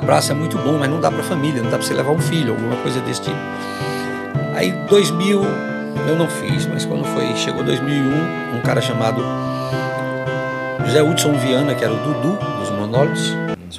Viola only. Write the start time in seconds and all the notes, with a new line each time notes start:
0.02 C4
1.10 C4
1.64 C4
2.18 B3
3.26 B3
4.34 A3
4.89 A3
6.50 A3
7.03 A3
7.57 B3
8.64 C4
9.72 C4
10.26 C4
10.80 D4
11.86 D4
12.40 D4
12.94 A3
13.47 A3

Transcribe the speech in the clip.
praça é muito bom, mas não dá para família, não dá para você levar um filho, alguma coisa desse tipo. Aí, 2000, eu não fiz, mas quando foi, chegou 2001, um cara chamado José Hudson Viana, que era o Dudu dos Monólitos, disse,